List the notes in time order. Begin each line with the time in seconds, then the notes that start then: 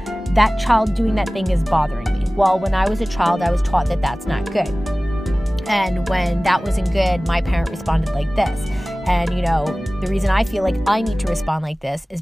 Already playing: F3 G3 A3 C4 E4 F4 A4
0.06 G3 A3 C4 F4 F5, closed hi-hat
0.26 F1, kick, closed hi-hat
0.46 E5, closed hi-hat
0.66 closed hi-hat
0.86 G1, kick, closed hi-hat
1.06 G1 G3 A3 C4 E4 G4
1.26 cross-stick, closed hi-hat
1.46 F1, kick, closed hi-hat
1.66 D#1 D5, closed hi-hat
2.06 E1 E3 G3 B3 D4 E4 F#4 F#5, kick, closed hi-hat
2.26 closed hi-hat
2.46 E5, closed hi-hat
2.66 D1, kick, closed hi-hat
2.86 E1, cross-stick, closed hi-hat
3.06 closed hi-hat
3.26 G3 B3 D4 E4 A4 D5, closed hi-hat
3.46 F#1, kick, closed hi-hat
3.66 closed hi-hat
3.85 kick, closed hi-hat
4.06 G1, closed hi-hat
4.26 G1 G3 B3 D4 E4 F#4
4.34 G4
4.46 cross-stick, closed hi-hat
4.66 F#1, closed hi-hat
4.86 G#1 D5, closed hi-hat
5.25 A1 C3 G3 A3 B3 C4 E4 G4, kick, closed hi-hat
5.34 A4
5.46 closed hi-hat
5.66 E5, closed hi-hat
5.86 F#1, closed hi-hat
6.06 G1, cross-stick, closed hi-hat
6.26 closed hi-hat
6.46 G3 B3 C4 E4 A4 G5, closed hi-hat
6.58 D#5
6.66 A1 E5, kick, closed hi-hat
6.86 closed hi-hat
7.06 closed hi-hat
7.26 B1, kick, closed hi-hat
7.46 B1 G3 B3 C4 E4 A4, kick
7.66 cross-stick, closed hi-hat
7.86 A1, kick, closed hi-hat
8.06 F#1 D5, closed hi-hat
8.46 G1 G3 B3 D4 F#4 A4 B4 F#5, kick, closed hi-hat
8.66 closed hi-hat
8.86 E5, closed hi-hat
9.06 E1, kick, closed hi-hat
9.27 F#1, cross-stick, closed hi-hat
9.46 closed hi-hat
9.66 G3 B3 D4 F#4 B4 D5, closed hi-hat
9.86 G1, kick, closed hi-hat
10.06 closed hi-hat
10.26 kick, closed hi-hat
10.47 A1, closed hi-hat
10.66 A1 G3 B3 D4 F#4 B4
10.86 cross-stick, closed hi-hat
11.06 G1, closed hi-hat
11.27 E1 D5, closed hi-hat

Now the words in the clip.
that child doing that thing is bothering me. Well, when I was a child, I was taught that that's not good. And when that wasn't good, my parent responded like this. And, you know, the reason I feel like I need to respond like this is